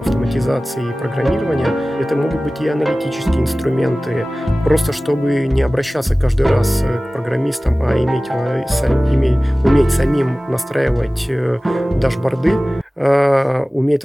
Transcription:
Already playing: analog synth pad A#3
0.06 upright bass A1, analog synth pad C#3 G4, felt piano G3 A#3 C#4
1.25 upright bass E2, felt piano E4 C#5
1.65 felt piano C#4 A#4
2.31 upright bass C#2
2.86 felt piano E4 C5
3.25 upright bass D2, analog synth pad C3 F3 E4, felt piano F3 C4 E4
4.47 upright bass A1
5.50 upright bass C2
6.06 upright bass F1
6.44 upright bass G1, felt piano G3 E4 A4 A#4
7.66 upright bass D2
7.88 felt piano G3 E4 A4 C5
8.07 felt piano G5 A#5
8.30 felt piano E5 G5
8.46 felt piano C5 E5
8.69 upright bass A#1, felt piano A#4 D5
8.86 upright bass C2, felt piano C3 A#3 D4 E4
8.91 felt piano A4
9.65 upright bass F1, felt piano F3 E4 G4 A4
10.87 upright bass A1
11.65 felt piano F3 E4 G4 A#4
11.75 felt piano C5
11.91 upright bass G1
12.46 upright bass A1, felt piano F3 E4 G4 A4

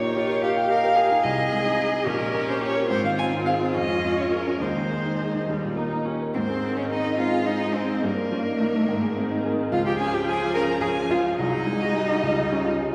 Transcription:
Already playing: grand piano A#1 A#2 A#3, viola G4, violin C#5
0.01 grand piano D#4
0.15 cello F4, grand piano G4
0.28 grand piano A#4
0.42 cello G4, grand piano D#5, violin F5
0.56 grand piano G5
0.69 cello A#4, grand piano D#5
0.84 grand piano A#4
0.96 grand piano G4, cello G#4
1.11 grand piano D#4
1.23 grand piano C2, viola G#4, violin D#5
1.38 grand piano C3
1.52 grand piano G#3
1.65 grand piano D#4
1.79 grand piano G#4
1.93 grand piano D#4
2.05 grand piano A#1, viola C#4, cello G4, violin A#4
2.21 grand piano A#2
2.34 grand piano A#3
2.48 grand piano C#4, violin C5
2.62 grand piano G4, violin C#5
2.76 grand piano A#4
2.88 grand piano G#2, viola C4, cello F4, violin C5
3.04 grand piano D#3, violin F5
3.18 grand piano C4, violin G#5
3.33 grand piano D#4
3.46 grand piano G#4, violin F5
3.61 grand piano C5
3.73 grand piano F2, viola C#4, violin D#5
3.89 grand piano F3
4.04 grand piano G#3
4.18 grand piano C#4, violin C#5
4.31 grand piano G#4, violin A#4
4.46 grand piano C#4
4.60 grand piano D#2, viola G#3, cello D#4, violin C5
4.77 grand piano D#3
4.91 grand piano G#3
5.05 grand piano D#4
5.20 grand piano G#4
5.35 grand piano D#4
5.47 grand piano D#2, viola G3
5.64 grand piano A#2
5.77 grand piano A#3, viola D#4
5.92 grand piano D#4
6.05 viola C#4, grand piano G4
6.22 grand piano A#4
6.34 grand piano G#2, viola D#3, cello C4, violin C5
6.41 cello A#3
6.47 cello C4, grand piano G#4
6.63 grand piano C4
6.77 cello C#4, grand piano D#4, violin C#5
6.90 cello D#4, grand piano G#4, violin D#5
7.05 grand piano D#4
7.18 viola G#3, grand piano C4, cello F4, violin F5
7.33 grand piano G#4
7.46 grand piano C4, cello D#4, violin D#5
7.62 grand piano D#4
7.74 cello C4, grand piano G#4, violin C5
7.89 grand piano D#4
8.02 grand piano G2, viola G3, cello A#3, violin A#4
8.17 grand piano A#4
8.31 viola F3, grand piano C#4
8.46 grand piano D#4
8.60 viola D#3, grand piano A#4
8.74 grand piano D#4
8.88 grand piano G#2, viola D#3
9.02 grand piano G#4
9.16 grand piano C4
9.30 grand piano D#4
9.44 grand piano G#4
9.59 grand piano D#4
9.72 grand piano C#2, viola F3, cello F4, violin F5
9.86 cello G4, grand piano G#4, violin G5
9.98 grand piano C#4, cello G#4, violin G#5
10.13 grand piano F4, cello G4, violin G5
10.27 cello G#4, grand piano G#4, violin G#5
10.42 grand piano F4
10.54 grand piano C#4, cello A#4, violin A#5
10.69 grand piano G#4
10.81 grand piano C#4, cello G#4, violin G#5
10.97 grand piano F4
11.10 cello F4, grand piano G#4, violin F5
11.25 grand piano F4
11.36 grand piano C2, viola F#3, cello D#4
11.40 violin D#5
11.53 grand piano G#4
11.66 viola G#3, grand piano D#4
11.81 grand piano F#4
11.94 viola G3, grand piano G#4
12.09 grand piano F#4
12.23 grand piano C#2
12.37 grand piano G#4
12.52 grand piano C#4
12.64 grand piano F4
12.79 grand piano G#4

